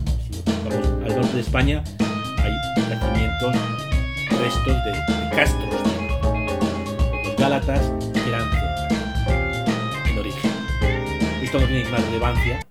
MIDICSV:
0, 0, Header, 1, 6, 480
1, 0, Start_track
1, 0, Tempo, 383877
1, 93, Time_signature, 4, 2, 24, 8
1, 15785, End_track
2, 0, Start_track
2, 0, Title_t, "Overdriven electric guitar"
2, 0, Program_c, 0, 29
2, 2513, Note_on_c, 0, 75, 70
2, 2983, Note_off_c, 0, 75, 0
2, 2988, Note_on_c, 0, 77, 77
2, 3468, Note_off_c, 0, 77, 0
2, 3473, Note_on_c, 0, 79, 83
2, 3916, Note_off_c, 0, 79, 0
2, 3944, Note_on_c, 0, 77, 91
2, 4426, Note_on_c, 0, 75, 78
2, 4439, Note_off_c, 0, 77, 0
2, 4898, Note_off_c, 0, 75, 0
2, 4903, Note_on_c, 0, 73, 84
2, 5334, Note_off_c, 0, 73, 0
2, 5344, Note_on_c, 0, 74, 65
2, 5380, Note_off_c, 0, 74, 0
2, 5385, Note_on_c, 0, 75, 89
2, 5856, Note_on_c, 0, 77, 95
2, 5879, Note_off_c, 0, 75, 0
2, 6162, Note_off_c, 0, 77, 0
2, 6177, Note_on_c, 0, 77, 94
2, 6653, Note_off_c, 0, 77, 0
2, 6658, Note_on_c, 0, 80, 87
2, 7260, Note_off_c, 0, 80, 0
2, 10214, Note_on_c, 0, 75, 78
2, 10687, Note_off_c, 0, 75, 0
2, 10692, Note_on_c, 0, 77, 88
2, 11165, Note_off_c, 0, 77, 0
2, 11177, Note_on_c, 0, 79, 85
2, 11601, Note_off_c, 0, 79, 0
2, 11642, Note_on_c, 0, 77, 102
2, 12111, Note_off_c, 0, 77, 0
2, 12116, Note_on_c, 0, 75, 85
2, 12434, Note_off_c, 0, 75, 0
2, 12434, Note_on_c, 0, 72, 86
2, 12581, Note_off_c, 0, 72, 0
2, 12581, Note_on_c, 0, 73, 90
2, 13065, Note_off_c, 0, 73, 0
2, 13070, Note_on_c, 0, 72, 81
2, 13506, Note_off_c, 0, 72, 0
2, 13559, Note_on_c, 0, 70, 85
2, 14345, Note_on_c, 0, 72, 79
2, 14356, Note_off_c, 0, 70, 0
2, 14492, Note_off_c, 0, 72, 0
2, 14522, Note_on_c, 0, 74, 84
2, 14824, Note_off_c, 0, 74, 0
2, 14825, Note_on_c, 0, 70, 83
2, 15260, Note_off_c, 0, 70, 0
2, 15303, Note_on_c, 0, 70, 78
2, 15467, Note_off_c, 0, 70, 0
2, 15482, Note_on_c, 0, 69, 75
2, 15785, Note_off_c, 0, 69, 0
2, 15785, End_track
3, 0, Start_track
3, 0, Title_t, "Clean electric guitar"
3, 0, Program_c, 1, 27
3, 7315, Note_on_c, 1, 73, 83
3, 7464, Note_off_c, 1, 73, 0
3, 7494, Note_on_c, 1, 68, 75
3, 7629, Note_on_c, 1, 73, 71
3, 7633, Note_off_c, 1, 68, 0
3, 7769, Note_off_c, 1, 73, 0
3, 7784, Note_on_c, 1, 73, 75
3, 7933, Note_on_c, 1, 68, 82
3, 7938, Note_off_c, 1, 73, 0
3, 8091, Note_off_c, 1, 68, 0
3, 8094, Note_on_c, 1, 73, 77
3, 8252, Note_off_c, 1, 73, 0
3, 8270, Note_on_c, 1, 73, 76
3, 8420, Note_off_c, 1, 73, 0
3, 8421, Note_on_c, 1, 68, 64
3, 8575, Note_off_c, 1, 68, 0
3, 8583, Note_on_c, 1, 73, 66
3, 8733, Note_off_c, 1, 73, 0
3, 8748, Note_on_c, 1, 73, 77
3, 8898, Note_off_c, 1, 73, 0
3, 8916, Note_on_c, 1, 68, 73
3, 9062, Note_off_c, 1, 68, 0
3, 9073, Note_on_c, 1, 73, 75
3, 9220, Note_off_c, 1, 73, 0
3, 9220, Note_on_c, 1, 70, 83
3, 9683, Note_off_c, 1, 70, 0
3, 15785, End_track
4, 0, Start_track
4, 0, Title_t, "Upright piano"
4, 0, Program_c, 2, 0
4, 870, Note_on_c, 2, 56, 65
4, 875, Note_on_c, 2, 60, 62
4, 890, Note_on_c, 2, 62, 59
4, 894, Note_on_c, 2, 67, 72
4, 1329, Note_off_c, 2, 56, 0
4, 1331, Note_off_c, 2, 60, 0
4, 1338, Note_off_c, 2, 62, 0
4, 1340, Note_off_c, 2, 67, 0
4, 1355, Note_on_c, 2, 56, 62
4, 1369, Note_on_c, 2, 60, 62
4, 1374, Note_on_c, 2, 62, 57
4, 1380, Note_on_c, 2, 67, 67
4, 1515, Note_off_c, 2, 56, 0
4, 1522, Note_off_c, 2, 60, 0
4, 1524, Note_off_c, 2, 62, 0
4, 1528, Note_off_c, 2, 67, 0
4, 3764, Note_on_c, 2, 55, 65
4, 3773, Note_on_c, 2, 60, 58
4, 3775, Note_on_c, 2, 61, 59
4, 3790, Note_on_c, 2, 65, 74
4, 3922, Note_off_c, 2, 55, 0
4, 3927, Note_off_c, 2, 60, 0
4, 3928, Note_off_c, 2, 61, 0
4, 3935, Note_off_c, 2, 65, 0
4, 5366, Note_on_c, 2, 55, 59
4, 5377, Note_on_c, 2, 60, 57
4, 5384, Note_on_c, 2, 61, 59
4, 5386, Note_on_c, 2, 65, 72
4, 5653, Note_off_c, 2, 55, 0
4, 5659, Note_off_c, 2, 60, 0
4, 5662, Note_off_c, 2, 61, 0
4, 5664, Note_off_c, 2, 65, 0
4, 6632, Note_on_c, 2, 56, 63
4, 6641, Note_on_c, 2, 60, 60
4, 6649, Note_on_c, 2, 62, 60
4, 6659, Note_on_c, 2, 55, 71
4, 7091, Note_off_c, 2, 56, 0
4, 7095, Note_off_c, 2, 60, 0
4, 7099, Note_off_c, 2, 62, 0
4, 7104, Note_off_c, 2, 55, 0
4, 7136, Note_on_c, 2, 56, 72
4, 7146, Note_on_c, 2, 60, 64
4, 7154, Note_on_c, 2, 62, 67
4, 7162, Note_on_c, 2, 70, 77
4, 7287, Note_off_c, 2, 56, 0
4, 7292, Note_off_c, 2, 60, 0
4, 7296, Note_off_c, 2, 62, 0
4, 7300, Note_off_c, 2, 70, 0
4, 7789, Note_on_c, 2, 57, 53
4, 7795, Note_on_c, 2, 61, 47
4, 7804, Note_on_c, 2, 63, 51
4, 7809, Note_on_c, 2, 68, 57
4, 8063, Note_off_c, 2, 57, 0
4, 8066, Note_off_c, 2, 61, 0
4, 8070, Note_off_c, 2, 63, 0
4, 8073, Note_off_c, 2, 68, 0
4, 8092, Note_on_c, 2, 56, 52
4, 8101, Note_on_c, 2, 60, 49
4, 8106, Note_on_c, 2, 62, 48
4, 8109, Note_on_c, 2, 67, 57
4, 9117, Note_off_c, 2, 56, 0
4, 9121, Note_off_c, 2, 60, 0
4, 9123, Note_off_c, 2, 62, 0
4, 9125, Note_off_c, 2, 67, 0
4, 9706, Note_on_c, 2, 57, 59
4, 9708, Note_on_c, 2, 60, 56
4, 9713, Note_on_c, 2, 63, 56
4, 9726, Note_on_c, 2, 67, 67
4, 11035, Note_off_c, 2, 57, 0
4, 11036, Note_off_c, 2, 60, 0
4, 11039, Note_off_c, 2, 63, 0
4, 11045, Note_off_c, 2, 67, 0
4, 11581, Note_on_c, 2, 60, 63
4, 11588, Note_on_c, 2, 61, 58
4, 11600, Note_on_c, 2, 65, 58
4, 11604, Note_on_c, 2, 67, 68
4, 12932, Note_off_c, 2, 60, 0
4, 12935, Note_off_c, 2, 61, 0
4, 12942, Note_off_c, 2, 65, 0
4, 12943, Note_off_c, 2, 67, 0
4, 13517, Note_on_c, 2, 56, 62
4, 13525, Note_on_c, 2, 60, 58
4, 13531, Note_on_c, 2, 62, 51
4, 13539, Note_on_c, 2, 67, 70
4, 14861, Note_off_c, 2, 56, 0
4, 14865, Note_off_c, 2, 60, 0
4, 14868, Note_off_c, 2, 62, 0
4, 14872, Note_off_c, 2, 67, 0
4, 15785, End_track
5, 0, Start_track
5, 0, Title_t, "Fingered electric bass"
5, 0, Program_c, 3, 33
5, 86, Note_on_c, 3, 34, 78
5, 339, Note_off_c, 3, 34, 0
5, 380, Note_on_c, 3, 41, 77
5, 528, Note_off_c, 3, 41, 0
5, 554, Note_on_c, 3, 41, 76
5, 813, Note_off_c, 3, 41, 0
5, 873, Note_on_c, 3, 44, 83
5, 1016, Note_off_c, 3, 44, 0
5, 1049, Note_on_c, 3, 43, 85
5, 1302, Note_off_c, 3, 43, 0
5, 1354, Note_on_c, 3, 44, 78
5, 1497, Note_off_c, 3, 44, 0
5, 1525, Note_on_c, 3, 43, 79
5, 1781, Note_off_c, 3, 43, 0
5, 1841, Note_on_c, 3, 38, 74
5, 1982, Note_off_c, 3, 38, 0
5, 2013, Note_on_c, 3, 39, 84
5, 2266, Note_off_c, 3, 39, 0
5, 2318, Note_on_c, 3, 43, 86
5, 2461, Note_off_c, 3, 43, 0
5, 2492, Note_on_c, 3, 44, 85
5, 2746, Note_off_c, 3, 44, 0
5, 2804, Note_on_c, 3, 48, 87
5, 2945, Note_off_c, 3, 48, 0
5, 2974, Note_on_c, 3, 49, 88
5, 3227, Note_off_c, 3, 49, 0
5, 3290, Note_on_c, 3, 48, 82
5, 3429, Note_off_c, 3, 48, 0
5, 3456, Note_on_c, 3, 46, 89
5, 3709, Note_off_c, 3, 46, 0
5, 3773, Note_on_c, 3, 43, 79
5, 3911, Note_off_c, 3, 43, 0
5, 3939, Note_on_c, 3, 39, 83
5, 4191, Note_off_c, 3, 39, 0
5, 4255, Note_on_c, 3, 46, 85
5, 4392, Note_off_c, 3, 46, 0
5, 4722, Note_on_c, 3, 49, 86
5, 4865, Note_off_c, 3, 49, 0
5, 4897, Note_on_c, 3, 48, 87
5, 5149, Note_off_c, 3, 48, 0
5, 5200, Note_on_c, 3, 49, 82
5, 5343, Note_off_c, 3, 49, 0
5, 5380, Note_on_c, 3, 48, 82
5, 5631, Note_off_c, 3, 48, 0
5, 5691, Note_on_c, 3, 33, 81
5, 5829, Note_off_c, 3, 33, 0
5, 5859, Note_on_c, 3, 34, 74
5, 6110, Note_off_c, 3, 34, 0
5, 6175, Note_on_c, 3, 38, 78
5, 6312, Note_off_c, 3, 38, 0
5, 6342, Note_on_c, 3, 39, 83
5, 6592, Note_off_c, 3, 39, 0
5, 6645, Note_on_c, 3, 43, 82
5, 6785, Note_off_c, 3, 43, 0
5, 6825, Note_on_c, 3, 44, 88
5, 7073, Note_off_c, 3, 44, 0
5, 7138, Note_on_c, 3, 43, 80
5, 7273, Note_off_c, 3, 43, 0
5, 7309, Note_on_c, 3, 41, 82
5, 7555, Note_off_c, 3, 41, 0
5, 7609, Note_on_c, 3, 38, 71
5, 7747, Note_off_c, 3, 38, 0
5, 7783, Note_on_c, 3, 34, 72
5, 8031, Note_off_c, 3, 34, 0
5, 8091, Note_on_c, 3, 41, 86
5, 8228, Note_off_c, 3, 41, 0
5, 8259, Note_on_c, 3, 41, 72
5, 8508, Note_off_c, 3, 41, 0
5, 8576, Note_on_c, 3, 44, 86
5, 8710, Note_off_c, 3, 44, 0
5, 8739, Note_on_c, 3, 43, 83
5, 8988, Note_off_c, 3, 43, 0
5, 9049, Note_on_c, 3, 44, 80
5, 9186, Note_off_c, 3, 44, 0
5, 9218, Note_on_c, 3, 43, 85
5, 9467, Note_off_c, 3, 43, 0
5, 9529, Note_on_c, 3, 41, 74
5, 9665, Note_off_c, 3, 41, 0
5, 9698, Note_on_c, 3, 29, 79
5, 9946, Note_off_c, 3, 29, 0
5, 10002, Note_on_c, 3, 33, 81
5, 10140, Note_off_c, 3, 33, 0
5, 10479, Note_on_c, 3, 38, 79
5, 10618, Note_off_c, 3, 38, 0
5, 10956, Note_on_c, 3, 38, 84
5, 11096, Note_off_c, 3, 38, 0
5, 11134, Note_on_c, 3, 36, 89
5, 11382, Note_off_c, 3, 36, 0
5, 11440, Note_on_c, 3, 33, 76
5, 11578, Note_off_c, 3, 33, 0
5, 11606, Note_on_c, 3, 39, 76
5, 11857, Note_off_c, 3, 39, 0
5, 11914, Note_on_c, 3, 46, 87
5, 12054, Note_off_c, 3, 46, 0
5, 12087, Note_on_c, 3, 46, 82
5, 12338, Note_off_c, 3, 46, 0
5, 12399, Note_on_c, 3, 49, 87
5, 12537, Note_off_c, 3, 49, 0
5, 12564, Note_on_c, 3, 48, 89
5, 12816, Note_off_c, 3, 48, 0
5, 12875, Note_on_c, 3, 49, 87
5, 13014, Note_off_c, 3, 49, 0
5, 13041, Note_on_c, 3, 48, 86
5, 13294, Note_off_c, 3, 48, 0
5, 13352, Note_on_c, 3, 36, 76
5, 13492, Note_off_c, 3, 36, 0
5, 13530, Note_on_c, 3, 34, 81
5, 13779, Note_off_c, 3, 34, 0
5, 13828, Note_on_c, 3, 38, 83
5, 13970, Note_off_c, 3, 38, 0
5, 14001, Note_on_c, 3, 39, 83
5, 14254, Note_off_c, 3, 39, 0
5, 14300, Note_on_c, 3, 43, 83
5, 14445, Note_off_c, 3, 43, 0
5, 14482, Note_on_c, 3, 44, 88
5, 14735, Note_off_c, 3, 44, 0
5, 14786, Note_on_c, 3, 43, 82
5, 14929, Note_off_c, 3, 43, 0
5, 14954, Note_on_c, 3, 41, 82
5, 15210, Note_off_c, 3, 41, 0
5, 15273, Note_on_c, 3, 31, 77
5, 15413, Note_off_c, 3, 31, 0
5, 15446, Note_on_c, 3, 29, 81
5, 15697, Note_off_c, 3, 29, 0
5, 15785, End_track
6, 0, Start_track
6, 0, Title_t, "Drums"
6, 78, Note_on_c, 9, 42, 76
6, 87, Note_on_c, 9, 36, 99
6, 203, Note_off_c, 9, 42, 0
6, 212, Note_off_c, 9, 36, 0
6, 404, Note_on_c, 9, 42, 62
6, 529, Note_off_c, 9, 42, 0
6, 577, Note_on_c, 9, 42, 76
6, 589, Note_on_c, 9, 38, 100
6, 702, Note_off_c, 9, 42, 0
6, 714, Note_off_c, 9, 38, 0
6, 880, Note_on_c, 9, 42, 53
6, 1005, Note_off_c, 9, 42, 0
6, 1044, Note_on_c, 9, 42, 72
6, 1051, Note_on_c, 9, 36, 101
6, 1169, Note_off_c, 9, 42, 0
6, 1176, Note_off_c, 9, 36, 0
6, 1362, Note_on_c, 9, 42, 50
6, 1487, Note_off_c, 9, 42, 0
6, 1530, Note_on_c, 9, 42, 80
6, 1541, Note_on_c, 9, 38, 112
6, 1655, Note_off_c, 9, 42, 0
6, 1666, Note_off_c, 9, 38, 0
6, 1836, Note_on_c, 9, 42, 51
6, 1842, Note_on_c, 9, 36, 73
6, 1961, Note_off_c, 9, 42, 0
6, 1967, Note_off_c, 9, 36, 0
6, 2004, Note_on_c, 9, 42, 68
6, 2013, Note_on_c, 9, 36, 98
6, 2129, Note_off_c, 9, 42, 0
6, 2138, Note_off_c, 9, 36, 0
6, 2317, Note_on_c, 9, 42, 55
6, 2442, Note_off_c, 9, 42, 0
6, 2490, Note_on_c, 9, 42, 69
6, 2501, Note_on_c, 9, 38, 104
6, 2615, Note_off_c, 9, 42, 0
6, 2626, Note_off_c, 9, 38, 0
6, 2803, Note_on_c, 9, 42, 53
6, 2928, Note_off_c, 9, 42, 0
6, 2966, Note_on_c, 9, 42, 77
6, 2975, Note_on_c, 9, 36, 105
6, 3091, Note_off_c, 9, 42, 0
6, 3100, Note_off_c, 9, 36, 0
6, 3282, Note_on_c, 9, 42, 60
6, 3407, Note_off_c, 9, 42, 0
6, 3448, Note_on_c, 9, 42, 81
6, 3459, Note_on_c, 9, 38, 111
6, 3573, Note_off_c, 9, 42, 0
6, 3584, Note_off_c, 9, 38, 0
6, 3765, Note_on_c, 9, 42, 56
6, 3769, Note_on_c, 9, 36, 74
6, 3890, Note_off_c, 9, 42, 0
6, 3894, Note_off_c, 9, 36, 0
6, 3937, Note_on_c, 9, 42, 84
6, 3940, Note_on_c, 9, 36, 96
6, 4062, Note_off_c, 9, 42, 0
6, 4065, Note_off_c, 9, 36, 0
6, 4245, Note_on_c, 9, 42, 57
6, 4370, Note_off_c, 9, 42, 0
6, 4412, Note_on_c, 9, 42, 74
6, 4423, Note_on_c, 9, 38, 96
6, 4537, Note_off_c, 9, 42, 0
6, 4548, Note_off_c, 9, 38, 0
6, 4731, Note_on_c, 9, 42, 53
6, 4856, Note_off_c, 9, 42, 0
6, 4900, Note_on_c, 9, 42, 77
6, 4901, Note_on_c, 9, 36, 95
6, 5025, Note_off_c, 9, 42, 0
6, 5026, Note_off_c, 9, 36, 0
6, 5211, Note_on_c, 9, 42, 54
6, 5336, Note_off_c, 9, 42, 0
6, 5379, Note_on_c, 9, 42, 82
6, 5391, Note_on_c, 9, 38, 109
6, 5504, Note_off_c, 9, 42, 0
6, 5516, Note_off_c, 9, 38, 0
6, 5690, Note_on_c, 9, 36, 70
6, 5694, Note_on_c, 9, 42, 56
6, 5815, Note_off_c, 9, 36, 0
6, 5819, Note_off_c, 9, 42, 0
6, 5854, Note_on_c, 9, 42, 75
6, 5860, Note_on_c, 9, 36, 102
6, 5979, Note_off_c, 9, 42, 0
6, 5985, Note_off_c, 9, 36, 0
6, 6171, Note_on_c, 9, 42, 55
6, 6296, Note_off_c, 9, 42, 0
6, 6344, Note_on_c, 9, 42, 75
6, 6355, Note_on_c, 9, 38, 94
6, 6469, Note_off_c, 9, 42, 0
6, 6480, Note_off_c, 9, 38, 0
6, 6659, Note_on_c, 9, 42, 54
6, 6784, Note_off_c, 9, 42, 0
6, 6821, Note_on_c, 9, 42, 69
6, 6822, Note_on_c, 9, 36, 100
6, 6946, Note_off_c, 9, 42, 0
6, 6947, Note_off_c, 9, 36, 0
6, 7137, Note_on_c, 9, 42, 53
6, 7262, Note_off_c, 9, 42, 0
6, 7305, Note_on_c, 9, 42, 87
6, 7316, Note_on_c, 9, 38, 110
6, 7430, Note_off_c, 9, 42, 0
6, 7441, Note_off_c, 9, 38, 0
6, 7614, Note_on_c, 9, 36, 70
6, 7617, Note_on_c, 9, 42, 56
6, 7739, Note_off_c, 9, 36, 0
6, 7742, Note_off_c, 9, 42, 0
6, 7786, Note_on_c, 9, 36, 96
6, 7790, Note_on_c, 9, 42, 74
6, 7912, Note_off_c, 9, 36, 0
6, 7916, Note_off_c, 9, 42, 0
6, 8100, Note_on_c, 9, 42, 57
6, 8225, Note_off_c, 9, 42, 0
6, 8262, Note_on_c, 9, 42, 83
6, 8273, Note_on_c, 9, 38, 104
6, 8387, Note_off_c, 9, 42, 0
6, 8398, Note_off_c, 9, 38, 0
6, 8572, Note_on_c, 9, 42, 55
6, 8698, Note_off_c, 9, 42, 0
6, 8739, Note_on_c, 9, 42, 76
6, 8742, Note_on_c, 9, 36, 99
6, 8864, Note_off_c, 9, 42, 0
6, 8867, Note_off_c, 9, 36, 0
6, 9049, Note_on_c, 9, 42, 56
6, 9174, Note_off_c, 9, 42, 0
6, 9220, Note_on_c, 9, 42, 91
6, 9231, Note_on_c, 9, 38, 104
6, 9345, Note_off_c, 9, 42, 0
6, 9356, Note_off_c, 9, 38, 0
6, 9528, Note_on_c, 9, 42, 55
6, 9529, Note_on_c, 9, 36, 69
6, 9653, Note_off_c, 9, 42, 0
6, 9654, Note_off_c, 9, 36, 0
6, 9698, Note_on_c, 9, 42, 73
6, 9699, Note_on_c, 9, 36, 101
6, 9823, Note_off_c, 9, 42, 0
6, 9824, Note_off_c, 9, 36, 0
6, 10009, Note_on_c, 9, 42, 55
6, 10134, Note_off_c, 9, 42, 0
6, 10179, Note_on_c, 9, 42, 71
6, 10191, Note_on_c, 9, 38, 100
6, 10304, Note_off_c, 9, 42, 0
6, 10316, Note_off_c, 9, 38, 0
6, 10492, Note_on_c, 9, 42, 52
6, 10617, Note_off_c, 9, 42, 0
6, 10653, Note_on_c, 9, 36, 94
6, 10655, Note_on_c, 9, 42, 70
6, 10778, Note_off_c, 9, 36, 0
6, 10780, Note_off_c, 9, 42, 0
6, 10958, Note_on_c, 9, 42, 54
6, 11083, Note_off_c, 9, 42, 0
6, 11123, Note_on_c, 9, 42, 77
6, 11134, Note_on_c, 9, 38, 112
6, 11248, Note_off_c, 9, 42, 0
6, 11259, Note_off_c, 9, 38, 0
6, 11438, Note_on_c, 9, 36, 71
6, 11441, Note_on_c, 9, 42, 54
6, 11452, Note_on_c, 9, 38, 28
6, 11563, Note_off_c, 9, 36, 0
6, 11566, Note_off_c, 9, 42, 0
6, 11577, Note_off_c, 9, 38, 0
6, 11604, Note_on_c, 9, 42, 80
6, 11608, Note_on_c, 9, 36, 102
6, 11729, Note_off_c, 9, 42, 0
6, 11733, Note_off_c, 9, 36, 0
6, 11915, Note_on_c, 9, 42, 64
6, 12040, Note_off_c, 9, 42, 0
6, 12079, Note_on_c, 9, 42, 77
6, 12090, Note_on_c, 9, 38, 102
6, 12204, Note_off_c, 9, 42, 0
6, 12216, Note_off_c, 9, 38, 0
6, 12394, Note_on_c, 9, 42, 57
6, 12519, Note_off_c, 9, 42, 0
6, 12564, Note_on_c, 9, 42, 77
6, 12567, Note_on_c, 9, 36, 93
6, 12689, Note_off_c, 9, 42, 0
6, 12692, Note_off_c, 9, 36, 0
6, 12879, Note_on_c, 9, 42, 54
6, 13004, Note_off_c, 9, 42, 0
6, 13042, Note_on_c, 9, 42, 87
6, 13054, Note_on_c, 9, 38, 114
6, 13167, Note_off_c, 9, 42, 0
6, 13179, Note_off_c, 9, 38, 0
6, 13356, Note_on_c, 9, 36, 66
6, 13356, Note_on_c, 9, 42, 57
6, 13481, Note_off_c, 9, 36, 0
6, 13481, Note_off_c, 9, 42, 0
6, 13523, Note_on_c, 9, 42, 76
6, 13526, Note_on_c, 9, 36, 108
6, 13648, Note_off_c, 9, 42, 0
6, 13651, Note_off_c, 9, 36, 0
6, 13831, Note_on_c, 9, 42, 58
6, 13956, Note_off_c, 9, 42, 0
6, 14005, Note_on_c, 9, 42, 79
6, 14016, Note_on_c, 9, 38, 106
6, 14130, Note_off_c, 9, 42, 0
6, 14141, Note_off_c, 9, 38, 0
6, 14325, Note_on_c, 9, 42, 56
6, 14450, Note_off_c, 9, 42, 0
6, 14484, Note_on_c, 9, 42, 72
6, 14486, Note_on_c, 9, 36, 108
6, 14609, Note_off_c, 9, 42, 0
6, 14611, Note_off_c, 9, 36, 0
6, 14804, Note_on_c, 9, 42, 54
6, 14929, Note_off_c, 9, 42, 0
6, 14966, Note_on_c, 9, 42, 80
6, 14977, Note_on_c, 9, 38, 113
6, 15091, Note_off_c, 9, 42, 0
6, 15102, Note_off_c, 9, 38, 0
6, 15276, Note_on_c, 9, 42, 50
6, 15277, Note_on_c, 9, 36, 72
6, 15401, Note_off_c, 9, 42, 0
6, 15402, Note_off_c, 9, 36, 0
6, 15442, Note_on_c, 9, 42, 71
6, 15448, Note_on_c, 9, 36, 102
6, 15567, Note_off_c, 9, 42, 0
6, 15573, Note_off_c, 9, 36, 0
6, 15785, End_track
0, 0, End_of_file